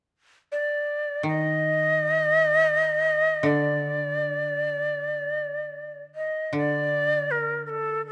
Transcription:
0.52 1.23 D5 medium
1.23 4.02 D#3 soft
1.23 3.48 D#5 medium
3.43 6.25 D3 soft
3.43 6.03 D5 medium
6.15 6.53 D#5 medium
6.53 8.12 D3 soft
6.57 7.33 D5 medium
7.31 7.63 A#4 medium
7.66 8.06 A4 medium
7.66 7.71 A#4 soft
8.07 8.12 A4 medium

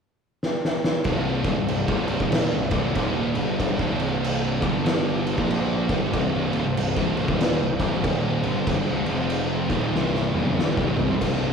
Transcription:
0.43 snare medium
0.65 snare medium
0.84 snare loud
1.04 1.42 C1 medium
1.04 1.43 C2 medium
1.04 1.44 G2 medium
1.04 1.44 C3 medium
1.04 4.59 C4 medium
1.04 4.59 G4 medium
1.04 4.59 D5 medium
1.04 kick loud
1.04 crash medium
1.44 1.56 D#1 loud
1.44 1.56 D#2 medium
1.44 1.56 A#2 loud
1.44 kick loud
1.44 crash medium
1.56 1.68 C1 medium
1.56 1.68 C2 medium
1.56 1.68 G2 medium
1.68 1.87 C1 medium
1.68 1.86 C2 medium
1.68 1.87 G2 medium
1.68 crash medium
1.88 2.18 C1 medium
1.88 2.19 C2 medium
1.88 2.20 G2 medium
1.88 2.20 C3 loud
1.88 kick loud
2.08 crash medium
2.19 2.50 D#1 loud
2.19 2.51 D#2 medium
2.19 2.51 A#2 medium
2.19 2.51 D#3 loud
2.19 kick loud
2.32 snare loud
2.32 crash loud
2.52 2.70 C1 medium
2.52 2.70 C2 medium
2.52 2.71 G2 medium
2.71 2.94 C1 medium
2.71 2.95 C2 medium
2.71 2.96 G2 medium
2.71 2.96 C3 medium
2.71 kick loud
2.71 crash medium
2.95 3.32 D#1 loud
2.95 3.34 D#2 loud
2.95 3.34 A#2 medium
2.95 3.35 D#3 medium
2.95 kick loud
2.95 crash medium
3.34 3.76 G1 loud
3.34 3.77 G2 medium
3.34 3.78 D3 loud
3.34 3.78 G3 loud
3.34 crash medium
3.60 kick loud
3.60 crash medium
3.78 4.59 C1 medium
3.78 4.60 C2 medium
3.78 4.59 G2 medium
3.78 4.61 C3 medium
3.78 kick medium
4.00 crash medium
4.24 crash medium
4.61 5.34 G1 medium
4.61 5.36 G2 medium
4.61 5.37 D3 medium
4.61 5.37 G3 loud
4.61 5.38 D4 medium
4.61 kick loud
4.61 crash medium
4.65 5.39 G3 medium
4.65 5.39 A4 medium
4.86 snare loud
4.86 crash medium
5.27 crash medium
5.37 5.86 A#1 medium
5.37 5.88 A#2 medium
5.37 5.88 F3 loud
5.37 5.88 A#3 loud
5.37 9.03 C4 medium
5.37 9.03 G4 medium
5.37 6.64 D5 medium
5.37 kick medium
5.51 crash medium
5.89 6.12 G1 medium
5.89 6.13 G2 medium
5.89 6.13 D3 medium
5.89 6.14 G3 loud
5.89 kick loud
5.89 crash medium
6.13 6.50 C1 medium
6.13 6.52 C2 medium
6.13 6.52 G2 medium
6.13 6.52 C3 medium
6.13 kick loud
6.13 crash medium
6.52 6.65 D#1 loud
6.52 6.64 D#2 medium
6.52 6.65 A#2 medium
6.52 crash medium
6.66 6.77 C1 medium
6.66 6.76 C2 medium
6.66 6.77 G2 medium
6.66 9.04 C5 medium
6.77 6.96 C1 medium
6.77 6.96 C2 medium
6.77 6.96 G2 medium
6.77 crash medium
6.96 7.26 C1 loud
6.96 7.28 C2 loud
6.96 7.28 G2 loud
6.96 7.29 C3 loud
6.96 kick loud
7.17 crash medium
7.28 7.58 D#1 loud
7.28 7.59 D#2 medium
7.28 7.59 A#2 medium
7.28 7.60 D#3 medium
7.28 kick loud
7.41 snare loud
7.41 crash medium
7.60 7.79 C1 medium
7.60 7.78 C2 medium
7.60 7.79 G2 medium
7.79 8.02 C1 medium
7.79 8.03 C2 medium
7.79 8.03 G2 medium
7.79 8.04 C3 loud
7.79 kick loud
7.79 crash medium
8.03 8.41 D#1 loud
8.03 8.42 D#2 medium
8.03 8.42 A#2 loud
8.03 8.42 D#3 medium
8.03 kick loud
8.03 crash medium
8.43 8.66 G1 medium
8.43 8.67 G2 medium
8.43 8.67 D3 loud
8.43 8.67 G3 loud
8.43 crash medium
8.66 8.85 G1 loud
8.66 8.85 G2 medium
8.66 8.87 D3 loud
8.66 kick loud
8.66 crash medium
8.86 9.06 C1 loud
8.86 9.05 C2 medium
8.86 9.05 G2 loud
9.05 9.67 F1 loud
9.05 9.68 F2 loud
9.05 9.69 C3 medium
9.05 9.69 F3 loud
9.05 9.70 F4 medium
9.05 9.69 C5 medium
9.05 9.70 G5 medium
9.05 crash medium
9.30 crash medium
9.68 9.92 D#1 loud
9.68 9.93 D#2 medium
9.68 9.93 A#2 loud
9.68 9.94 D#3 medium
9.68 11.20 C4 medium
9.68 11.20 G4 medium
9.68 11.20 D5 medium
9.68 kick medium
9.68 crash medium
9.93 10.32 C1 loud
9.93 10.32 C2 loud
9.93 10.32 G2 loud
9.93 10.33 C3 loud
9.93 snare medium
10.15 snare medium
10.32 10.44 D#1 loud
10.32 10.44 D#2 medium
10.32 10.45 A#2 loud
10.32 mid tom medium
10.45 10.57 F#1 loud
10.45 10.57 F#2 medium
10.45 10.57 C#3 loud
10.45 mid tom medium
10.57 10.76 G1 loud
10.57 10.75 G2 medium
10.57 10.76 D3 medium
10.57 snare medium
10.76 11.07 C1 medium
10.76 11.08 C2 loud
10.76 11.08 G2 loud
10.76 11.07 C3 loud
10.76 kick medium
10.97 floor tom loud
11.08 11.20 C2 medium
11.08 11.20 C3 medium
11.08 11.20 G3 loud
11.08 floor tom medium
11.21 11.53 C1 medium
11.21 11.53 C2 medium
11.21 11.53 G2 medium
11.21 11.53 C3 loud
11.21 11.53 C4 medium
11.21 11.53 G4 medium
11.21 11.53 D5 medium
11.21 kick medium
11.21 crash loud
11.21 crash medium

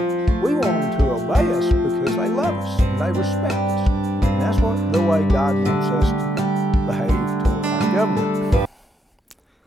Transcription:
0.00 1.34 F3 medium
0.00 2.50 F3 medium
0.00 0.28 C4 soft
0.09 shaker soft
0.27 1.35 A3 medium
0.27 2.50 F4 medium
0.27 kick medium
0.45 shaker medium
0.63 2.06 A3 medium
0.63 3.50 G4 medium
0.63 cross-stick medium
0.63 shaker medium
0.82 shaker soft
0.99 1.70 C4 medium
0.99 kick medium
1.17 shaker soft
1.35 2.50 F3 medium
1.35 2.06 A3 medium
1.35 kick medium
1.35 shaker medium
1.53 shaker soft
1.71 2.43 C4 medium
1.71 kick medium
1.89 shaker soft
2.07 2.50 A3 medium
2.07 2.43 A3 soft
2.07 cross-stick loud
2.07 shaker medium
2.25 shaker soft
2.43 2.78 G2 medium
2.43 2.78 C4 medium
2.43 shaker soft
2.61 shaker soft
2.78 4.21 G2 medium
2.78 3.13 C4 medium
2.78 kick medium
2.78 shaker medium
2.97 shaker soft
3.14 4.21 C4 medium
3.14 6.01 D4 medium
3.14 shaker soft
3.32 shaker medium
3.50 4.94 G3 medium
3.50 6.05 G4 medium
3.50 cross-stick loud
3.50 shaker medium
3.69 shaker soft
3.86 4.58 D4 medium
3.86 kick medium
4.04 shaker soft
4.22 5.73 G2 medium
4.22 4.93 C4 medium
4.22 kick medium
4.22 shaker medium
4.40 shaker soft
4.58 5.29 D4 medium
4.58 kick medium
4.76 shaker soft
4.94 6.37 G3 medium
4.94 5.65 C4 medium
4.94 cross-stick medium
4.94 shaker medium
5.12 shaker soft
5.30 6.73 D4 soft
5.30 6.01 G4 medium
5.30 kick medium
5.48 shaker soft
5.65 7.08 D3 medium
5.65 6.01 A3 medium
5.65 shaker medium
5.84 shaker soft
6.01 7.08 A3 medium
6.01 8.65 G4 medium
6.01 kick medium
6.01 shaker soft
6.20 shaker soft
6.37 7.80 G3 medium
6.37 8.53 G4 soft
6.37 cross-stick medium
6.37 shaker medium
6.56 shaker soft
6.74 7.45 D4 medium
6.74 kick medium
6.92 shaker soft
7.08 8.65 D3 medium
7.08 7.80 A3 medium
7.08 kick medium
7.08 shaker medium
7.27 shaker soft
7.45 7.63 C4 soft
7.45 kick medium
7.45 shaker soft
7.63 8.16 D4 soft
7.63 shaker soft
7.80 8.65 G3 medium
7.80 8.60 A3 medium
7.80 cross-stick medium
7.80 shaker medium
7.99 shaker soft
8.16 8.65 D4 soft
8.16 8.53 A4 medium
8.16 shaker soft
8.34 shaker soft
8.52 8.65 G2 medium
8.52 8.65 F3 medium
8.52 8.65 G4 medium
8.52 8.65 B4 medium
8.52 kick loud
8.52 shaker medium

